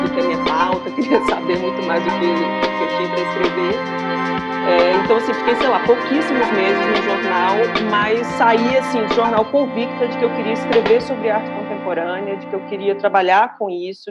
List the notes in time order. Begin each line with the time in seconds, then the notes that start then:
Already playing: F1 A#2 F3 C4 D4 C5
0.06 kick, shaker
0.21 shaker
0.33 A#1, shaker
0.46 cross-stick, shaker
0.60 low woodblock, shaker
0.72 C3, kick, shaker
0.87 shaker
1.01 shaker
1.14 low woodblock, shaker
1.28 G3, cross-stick, shaker
1.44 D#4
1.54 kick, shaker
1.82 shaker
2.08 low woodblock, shaker
2.23 shaker
2.36 shaker
2.63 cross-stick, shaker
2.76 shaker
2.89 F3, shaker
3.04 shaker
3.17 G4, shaker
3.30 C4, shaker
3.43 cross-stick, shaker
3.70 A4, kick, shaker
3.85 shaker
3.98 shaker
4.25 shaker
4.38 kick, shaker
4.52 shaker
4.79 cross-stick, shaker
4.93 low woodblock, shaker
5.05 D#3, kick, shaker
5.19 shaker
5.33 A#3, shaker
5.47 low woodblock, shaker
5.61 cross-stick, shaker
5.86 F4, kick, shaker
6.01 shaker
6.14 shaker
6.41 low woodblock, shaker
6.54 shaker
6.68 shaker
6.95 cross-stick, shaker
7.08 shaker
7.21 A#2, shaker
7.30 F3
7.36 shaker
7.49 shaker
7.63 shaker
7.75 cross-stick, shaker
7.85 C4, shaker
8.02 kick
8.16 D4, shaker
8.30 kick, shaker
8.57 shaker
8.70 kick, shaker
8.84 shaker
9.11 cross-stick, shaker
9.24 low woodblock, shaker
9.37 A#2, kick
9.46 F3
9.54 C4
9.61 D4
10.72 snare
10.86 snare
11.00 kick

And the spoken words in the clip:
do que a minha pauta, queria saber muito mais do que, do que eu tinha para escrever. É, então, assim, fiquei, sei lá, pouquíssimos meses no jornal, mas saí, assim, do jornal convicta de que eu queria escrever sobre arte contemporânea, de que eu queria trabalhar com isso,